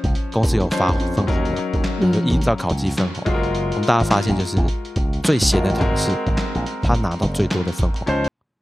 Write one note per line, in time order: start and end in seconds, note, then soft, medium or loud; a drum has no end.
0.00 0.68 F3 medium
0.00 0.68 C#4 medium
0.00 0.68 D#4 medium
0.00 0.69 C5 medium
0.00 kick loud
0.00 closed hi-hat medium
0.04 0.13 C#2 medium
0.15 closed hi-hat medium
0.32 closed hi-hat soft
0.43 0.66 D#2 medium
0.43 kick medium
0.43 closed hi-hat medium
0.60 closed hi-hat soft
0.71 1.28 F3 medium
0.71 1.26 C#4 medium
0.71 1.27 D#4 medium
0.71 1.29 C5 medium
0.71 snare loud
0.71 clap medium
0.71 closed hi-hat medium
0.89 0.98 D#2 medium
0.89 kick medium
0.89 closed hi-hat medium
1.00 1.14 F2 loud
1.00 closed hi-hat medium
1.17 1.26 E2 medium
1.17 closed hi-hat medium
1.27 1.51 D#2 loud
1.27 3.22 F#3 medium
1.27 3.22 C#4 medium
1.27 3.23 D#4 medium
1.27 3.23 A#4 medium
1.27 kick loud
1.27 closed hi-hat medium
1.45 closed hi-hat medium
1.56 closed hi-hat medium
1.74 1.83 D#2 medium
1.74 kick medium
1.74 closed hi-hat soft
1.84 snare loud
1.84 clap medium
1.84 closed hi-hat medium
2.02 2.11 F#2 medium
2.02 closed hi-hat soft
2.13 closed hi-hat medium
2.30 2.39 D#2 medium
2.30 kick loud
2.30 closed hi-hat medium
2.41 closed hi-hat medium
2.58 closed hi-hat soft
2.69 2.92 C#2 medium
2.69 closed hi-hat medium
2.86 closed hi-hat soft
2.98 snare loud
2.98 clap medium
2.98 closed hi-hat medium
3.15 closed hi-hat medium
3.25 3.71 F#1 medium
3.25 5.48 G#3 medium
3.25 5.49 F4 medium
3.25 5.49 F#4 medium
3.25 3.35 G#4 medium
3.25 kick medium
3.25 closed hi-hat medium
3.34 5.52 A#4 medium
3.43 closed hi-hat medium
3.55 closed hi-hat medium
3.72 closed hi-hat medium
3.83 closed hi-hat medium
4.00 4.09 G#1 medium
4.00 closed hi-hat soft
4.11 snare loud
4.11 clap medium
4.11 closed hi-hat medium
4.28 4.37 A#1 medium
4.28 closed hi-hat soft
4.40 closed hi-hat medium
4.57 4.66 A#1 medium
4.57 kick loud
4.57 closed hi-hat medium
4.68 closed hi-hat medium
4.85 closed hi-hat soft
4.96 5.19 C#2 medium
4.96 kick loud
4.96 closed hi-hat medium
5.13 closed hi-hat medium
5.24 snare loud
5.24 clap medium
5.24 closed hi-hat medium
5.41 5.51 C#2 medium
5.41 kick loud
5.41 closed hi-hat medium
5.52 5.66 A#1 medium
5.52 5.78 G#3 medium
5.52 5.81 F4 soft
5.52 5.80 F#4 soft
5.52 5.81 A#4 medium
5.52 closed hi-hat medium
5.70 5.79 A1 medium
5.70 closed hi-hat soft
5.80 6.03 G#1 loud
5.80 8.03 G#3 medium
5.80 8.03 C4 medium
5.80 8.04 F#4 medium
5.80 8.04 A#4 medium
5.80 kick loud
5.80 closed hi-hat medium
5.98 closed hi-hat medium
6.10 closed hi-hat medium
6.27 6.36 G#1 medium
6.27 kick medium
6.27 closed hi-hat soft
6.38 snare loud
6.38 clap medium
6.38 closed hi-hat medium
6.55 6.64 A#1 medium
6.55 closed hi-hat soft
6.66 closed hi-hat medium
6.83 6.92 G#1 medium
6.83 kick loud
6.83 closed hi-hat medium
6.95 closed hi-hat medium
7.11 closed hi-hat soft
7.23 7.45 F#1 medium
7.23 closed hi-hat medium
7.40 closed hi-hat soft
7.51 snare loud
7.51 clap medium
7.51 closed hi-hat medium
7.68 closed hi-hat medium
7.79 kick medium
7.79 closed hi-hat medium
7.96 closed hi-hat medium
8.06 8.28 C#2 loud
8.06 8.28 F3 medium
8.06 8.28 C#4 medium
8.06 8.28 D#4 medium
8.06 8.28 C5 medium
8.06 closed hi-hat medium
8.24 closed hi-hat medium